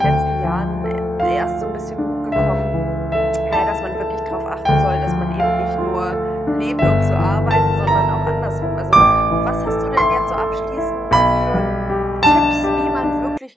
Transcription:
\new Staff \with { instrumentName = "Grand piano" } { \time 6/8 \key d \minor \tempo 4. = 55 << { g''4. f''4. | e''4 e''8 a''4. | g''4 f''2 | e''4 a''8 bes''4. |
\key a \minor d'''4. c'''4. | b''4. a''4. | } \\ { d,8 f8 a'8 f'8 a'8 d'8 | cis,8 e8 a'8 e'8 a'8 e'8 | d,8 f8 a'8 f'8 a'8 d'8 | g,,8 e8 bes'8 e'8 bes'8 e'8 |
a,,8 e8 a'8 e'8 a'8 e'8 | b,,8 g8 g'8 d'8 g'8 d'8 | } >> }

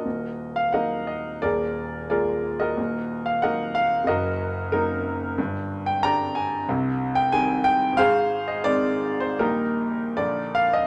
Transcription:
<<
  \new Staff \with { instrumentName = "Grand piano" } { \time 2/4 \key ees \minor \tempo 4 = 91 << { ees''8. f''16 ges''8 ees''8 | d''4 d''8. ees''16~ | ees''8. f''16 ges''8 f''8 | ees''4 bes'8 r8 |
\key aes \lydian r8. g''16 bes''8 aes''8 | r8. g''16 aes''8 g''8 | f''8. ees''16 d''8. c''16 | bes'4 d''8 f''16 ees''16 | } \\ { <ges' bes'>8. r16 <bes' ees''>8 r8 | <aes' bes'>4 <aes' bes'>8. <ges' bes'>16~ | <ges' bes'>8. r16 <bes' ees''>8 r8 | <ges' bes'>4 <ees' ges'>8 r8 |
r4 <d'' g''>8 r8 | r2 | <aes' c''>8. r4 r16 | <ees' g'>4. r8 | } >> }
  \new Staff \with { instrumentName = "Grand piano" } { \clef bass \time 2/4 \key ees \minor <ees,, ees,>4 <ges bes ees'>4 | <ees,, ees,>4 <aes bes f'>4 | <ees,, ees,>4 <ges bes ees'>4 | <ges,, ges,>4 <ges bes>4 |
\key aes \lydian <g,, g,>4 <d g d'>4 | <c, c>4 <ees g c'>4 | <aes,, aes,>4 <ees aes c'>4 | <bes,, bes, ees g bes>4 <bes,, bes, d f bes>4 | }
>>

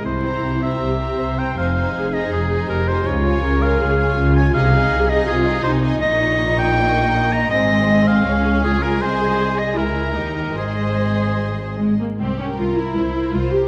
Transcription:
<<
  \new Staff \with { instrumentName = "Violin section" } { \time 4/4 \key aes \major \tempo 4 = 159 r8 bes''4 bes''4 bes''4 bes''8 | aes''8 aes''4 aes''4 aes''4 aes''8 | r8 aes''4 aes''4 aes''4 aes''8 | aes''8 aes''4 aes''4 aes''4 aes''8 |
des'''1 | c'''2 aes''2~ | aes''2 bes''2 | c'''2.~ c'''8 r8 |
r8 bes'4 bes'4 bes'4 bes'8 | }
  \new Staff \with { instrumentName = "Oboe" } { \time 4/4 \key aes \major c''4. e''2 g''8 | f''4. ees''8 aes'4 bes'8 c''8 | des''4. f''2 aes''8 | f''4. ees''8 aes'4 c''8 r8 |
ees''4. g''2 bes''8 | ees''4. f''4. aes'8 bes'8 | c''4. ees''8 bes'4. bes'8 | aes'2. r4 |
r1 | }
  \new Staff \with { instrumentName = "Violin section" } { \time 4/4 \key aes \major << { r8 c''4 c''4 c''4 c''8 | c''8 c''4 c''4 c''4 c''8 | r8 des''4 des''4 des''4 des''8 | ees''8 ees''4 ees''4 ees''4 ees''8 |
ees''1~ | ees''2 des''2 | ees''2 fes''4 ees''4~ | ees''2.~ ees''8 r8 |
g'4 bes'4 c''4 c''4 | } \\ { r8 c'4 c'4 c'4 c'8 | ees'8 ees'4 ees'4 ees'4 ees'8 | r8 f'4 f'4 f'4 f'8 | ees'8 ees'4 ees'4 ees'4 ees'8 |
ees'1 | aes'1~ | aes'2. g'4 | aes'2.~ aes'8 r8 |
r1 | } >> }
  \new Staff \with { instrumentName = "Viola section" } { \time 4/4 \key aes \major e'2 g'4 c''4~ | c''4 aes'2 g'4 | f'4 bes'4 aes'4 f'4 | aes'2 f'4 ees'4~ |
ees'2 bes2 | c'2 des'4 f'4 | aes'2 fes'4 ees'4 | c''2. aes8 bes8 |
c'8 des'8 f'8 e'4. f'8 g'8 | }
  \new Staff \with { instrumentName = "Cello section" } { \clef bass \time 4/4 \key aes \major c4 c4 c4 c4 | f,4 f,4 f,4 f,4 | des4 des4 des4 des4 | c4 c4 c4 c4 |
bes,1 | aes,2 des,2 | c,2 des,4 ees,4 | aes,2.~ aes,8 r8 |
c,4 c,4 c,4 c,4 | }
  \new Staff \with { instrumentName = "Double bass section" } { \clef bass \time 4/4 \key aes \major c,4 c,4 c,4 c,4 | f,,4 f,,4 f,,4 f,,4 | des,4 des,4 des,4 des,4 | c,4 c,4 c,4 c,4 |
bes,,1 | aes,,2 des,2 | c,2 des,4 ees,4 | aes,,2.~ aes,,8 r8 |
c,4 c,4 c,4 c,4 | }
>>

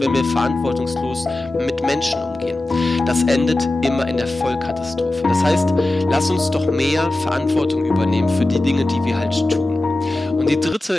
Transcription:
<<
  \new Staff \with { instrumentName = "Felt piano" } { \time 3/4 \key dis \phrygian \tempo 4 = 68 << { b''8 r2 r8 | r2. | ais''8 r2 r8 | r2. | } \\ { \tuplet 3/2 { r8 gis''8 b'8 gis''8 e''8 b'8 gis''8 e''8 b'8 } | \tuplet 3/2 { b''8 gis''8 b'8 gis''8 e''8 b'8 gis''8 e''8 b'8 } | \tuplet 3/2 { r8 dis''8 ais'8 ais''8 dis''8 ais'8 ais''8 dis''8 ais'8 } | \tuplet 3/2 { ais''8 dis''8 ais'8 ais''8 dis''8 ais'8 ais''8 dis''8 ais'8 } | } >> }
  \new Staff \with { instrumentName = "Felt piano" } { \time 3/4 \key dis \phrygian e,2. | e,8 b4 r4. | fis,8 dis'4 dis'4 dis'8 | fis,8 ais4 dis'4 dis'8 | }
>>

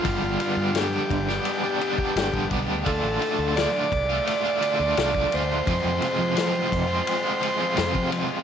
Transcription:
<<
  \new Staff \with { instrumentName = "Transistor combo organ" } { \time 4/4 \key d \minor \tempo 4 = 85 f'4 g'2~ g'8 r8 | a'4 d''4 d''4. c''8~ | c''2.~ c''8 r8 | }
  \new Staff \with { instrumentName = "Overdriven electric guitar" } { \time 4/4 \key d \minor <g, d g b d' g'>8 <g b d' g'>8 <g, d g b d' g'>16 <g b d' g'>8 <g b d' g'>8 <g b d' g'>16 <g b d' g'>16 <g b d' g'>16 <g, d g b d' g'>16 <g b d' g'>16 <g b d' g'>8 | <d a d' f'>8 <d a d' f'>8 <d a d' f'>16 <a d' f'>8 <a d' f'>8 <a d' f'>16 <d a d' f'>16 <a d' f'>16 <d a d' f'>16 <a d' f'>16 <d a d' f'>8 | <f, c f aes c' f'>8 <f aes c' f'>8 <f, c f aes c' f'>16 <f aes c' f'>8 <f aes c' f'>8 <f aes c' f'>16 <f aes c' f'>16 <f aes c' f'>16 <f, c f aes c' f'>16 <f aes c' f'>16 <f aes c' f'>8 | }
  \new Staff \with { instrumentName = "Fingered electric bass" } { \clef bass \time 4/4 \key d \minor g,,16 g,,16 r16 g,8. g,,8 r4 g,,16 a,,16 b,,16 d,16 | d,16 a,,16 r16 d,8 r16 c,8 r8. d,16 c,8 d,8 | f,16 f,16 r16 f8. f,8 r4 f,16 f8 r16 | }
  \new DrumStaff \with { instrumentName = "Drums" } \drummode { \time 4/4 <bd cymr>8 cymr8 <cymr sn>8 <bd cymr>16 sn16 cymr8 cymr16 bd16 <cymr sn>16 bd16 <bd cymr>8 | <bd cymr>8 cymr8 <cymr sn>8 <bd cymr>8 cymr8 cymr8 <cymr sn>16 bd16 cymr8 | <bd cymr>8 cymr8 <cymr sn>8 <bd cymr>8 cymr8 cymr8 <cymr sn>16 bd16 cymr8 | }
>>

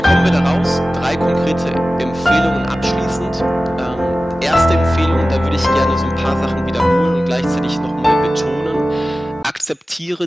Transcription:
<<
  \new Staff \with { instrumentName = "Grand piano" } { \time 4/4 \key f \lydian \tempo 4 = 52 <g'' g'''>2 <f'' f'''>4. r8 | <e'' e'''>4 <c'' c'''>4 <b' b''>4 <a' a''>4 | }
  \new Staff \with { instrumentName = "Grand piano" } { \time 4/4 \key f \lydian <f,, f,>8 <f a c'>8 <f a c'>8 <f a c'>8 c,8 <f a c'>8 <f a c'>8 <f a c'>8 | <e,, e,>8 <g c'>8 <g c'>8 <g c'>8 f,8 <d a d'>8 <d a d'>8 <d a d'>8 | }
>>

